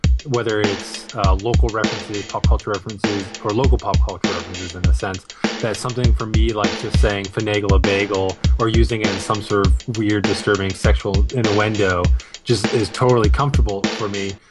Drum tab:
HH |xxxxxxxxxxxxxxox|xxxxxxxxxxxxxxox|xxxxxxxxxxxxxxox|xxxxxxxxxxxxxxxx|
SD |----o-------o---|----o-------o---|----o-------o---|----o-------o---|
BD |o-------o-o-----|o-------o-o-----|o-------o-o---o-|---o----o-o-----|

HH |xxxxxxxxxxxxxxox|xxxxxxxxxxxxxxox|
SD |----o-------o---|----o-------o---|
BD |o-------o-o-----|o-------o-o-----|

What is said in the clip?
whether it's uh, local references, pop culture references, or local pop culture references. In a sense, that something for me, like just saying "finagle a bagel" or using it in some sort of weird, disturbing sexual innuendo, just is totally comfortable for me.